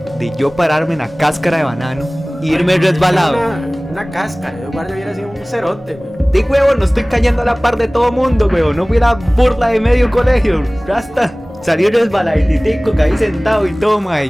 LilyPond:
<<
  \new Staff \with { instrumentName = "Kalimba" } { \time 4/4 \key des \major \tempo 4 = 156 des''8 c''8 r8 ees''8 des''8 ees''8 f''8 ees''8 | f''8 ees''8 des''8. ees''4~ ees''16 f''4 | ges''8 des''8 r8 f''8 ees''8 f''8 ges''8 f''8 | ges''8 f''8 ees''8. c''8. des''4 c''8 |
des''8 c''8 r8 ees''8 des''8 ees''8 f''8 ees''8 | f''8 ees''8 des''8. ees''4~ ees''16 f''4 | ges''8 des''8 r8 f''8 ees''8 f''8 ges''8 f''8 | ges''8 f''8 ees''8. c''8. des''4 c''8 |
des'8 c'8 r8 ees'8 des'8 ees'8 f'8 ees'8 | }
  \new Staff \with { instrumentName = "Pan flute" } { \time 4/4 \key des \major r1 | r1 | r1 | r1 |
r1 | r1 | r1 | r1 |
ees''2 des''8 c''8 r4 | }
  \new Staff \with { instrumentName = "Ambient pad" } { \clef bass \time 4/4 \key des \major << { des'1~ | des'1 | bes'1 | ees'1~ |
ees'1~ | ees'1 | bes'1 | ees'1 |
ees'1 | } \\ { <ees f>1~ | <ees f>1 | ges1 | <c aes>1 |
<f des'>1~ | <f des'>1 | <ges des'>1 | <c aes>1 |
<f des'>1 | } >> }
  \new Staff \with { instrumentName = "808-style bass" } { \clef bass \time 4/4 \key des \major r1 | r1 | r1 | r1 |
des,4 r8 des,4 des,4.~ | des,4. des,8. f,16 r8 des,8 r8 | ges,,8 f,,16 ges,,16 r8 ges,,4 ges,,8. bes,,8. | r1 |
des,4 r8 des,2~ des,8 | }
  \new DrumStaff \with { instrumentName = "Drums" } \drummode { \time 4/4 r4 r4 r4 r4 | r4 r4 r4 r4 | r4 r4 r4 r4 | r4 r4 r4 r4 |
<hh bd>8 hh8 hh8 <hh bd>8 <hc hh sn>8 <hh bd>32 hh32 hh32 hh32 hh16 sn16 hh8 | hh8 hh8 hh8 <hh bd>8 <hc hh sn>8 hh32 hh32 hh32 hh32 <hh bd>8 hh8 | <hh bd>8 hh8 hh8 <hh bd>8 <hc hh sn>8 <hh bd>32 hh32 hh32 hh32 hh16 sn16 hh8 | r4 r4 r4 r4 |
<cymc hh bd>8 hh8 hh8 <hh bd>8 <hc hh sn>8 hh8 \tuplet 3/2 { hh16 r16 r16 hh16 hh16 r16 } | }
>>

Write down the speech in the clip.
de yo pararme en la cáscara de banano e irme resbalado. Una, una cáscara, yo guardo hubiera sido un cerote, güey. De huevo, no estoy cayendo a la par de todo mundo, huevo. No fui la burla de medio colegio. Rasta. Salí resbaladitico, caí sentado y todo, mae.